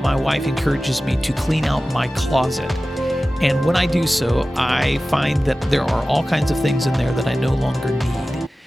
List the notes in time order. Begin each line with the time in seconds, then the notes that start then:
Already playing: D3 C4 D4
0.04 C2 D4 E4 G4 C5 A5, kick, closed hi-hat
0.18 C2, closed hi-hat
0.31 C2 E4, closed hi-hat
0.44 C2 D4 E4 G4 C5, closed hi-hat
0.58 C2, kick, clap, closed hi-hat
0.71 C2 D4 E4 G4 C5, closed hi-hat
0.84 C2, closed hi-hat
0.97 C2 D4 E4 G4 C5, closed hi-hat
1.11 C2, kick, closed hi-hat
1.24 C2, closed hi-hat
1.37 G1 D4 E4 G4 E5, kick, clap, closed hi-hat
1.51 A#1, closed hi-hat
1.64 C2, kick, clap, closed hi-hat
1.77 C2 D4 E4 G4 A#4, closed hi-hat
1.90 C2, closed hi-hat
2.04 C2, closed hi-hat
2.17 F1 F3 A3 C4 F4 A4 C5, kick, closed hi-hat
2.30 F1, closed hi-hat
2.43 F1 A4, closed hi-hat
2.57 F1 C4 F4 A4 C5, closed hi-hat
2.70 F2, kick, clap, closed hi-hat
2.83 F1 C4 F4 A4 C5, closed hi-hat
2.96 F1 C5, closed hi-hat
3.10 F1 C4 F4 A4 C5, closed hi-hat
3.23 C5, kick, closed hi-hat
3.36 F1, closed hi-hat
3.50 F1 C4 F4 A4 C5, closed hi-hat
3.63 F1, closed hi-hat
3.76 C2, kick, clap, closed hi-hat
3.89 F1 C4 F4 A4 C5, closed hi-hat
4.03 F1 A4, closed hi-hat
4.16 F1, closed hi-hat
4.29 F1 C4 F4 G4 A4 C5, kick, closed hi-hat
4.43 F1, closed hi-hat
4.56 F1, closed hi-hat
4.69 F1 C4 F4 A4 C5, closed hi-hat
4.82 F1, kick, clap, closed hi-hat
4.96 F1 C4 F4 A4 C5, closed hi-hat
5.09 F1, closed hi-hat
5.22 F1 C4 F4 A4 C5, closed hi-hat
5.36 F1, kick, closed hi-hat
5.49 F1, closed hi-hat
5.62 F1 C4 F4 A4 C5, kick, clap, closed hi-hat
5.75 F2, closed hi-hat
5.89 C2, kick, clap, closed hi-hat
6.02 C2 C4 F4 A4 C5, closed hi-hat
6.15 C2, closed hi-hat
6.28 C2, closed hi-hat
6.42 C2 E3 C4 D4 E4 G4 C5, kick, closed hi-hat
6.55 C2, closed hi-hat
6.68 C2, closed hi-hat
6.81 C2 D4 E4 G4 C5, closed hi-hat
6.95 G1, kick, clap, closed hi-hat
7.08 C2 D4 E4 G4 C5, closed hi-hat
7.21 C2 G4, closed hi-hat
7.35 C2 D4 E4 G4 C5, closed hi-hat
7.48 C2 G4, kick, closed hi-hat
7.61 C2, closed hi-hat
7.74 C2 D4 E4 G4 C5, closed hi-hat
7.88 C2, closed hi-hat
8.01 G1 F4, kick, clap, closed hi-hat
8.14 C2 D4 E4 G4 C5, closed hi-hat
8.27 C2 E4, closed hi-hat
8.41 C2, closed hi-hat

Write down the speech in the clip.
my wife encourages me to clean out my closet. And when I do so, I find that there are all kinds of things in there that I no longer need.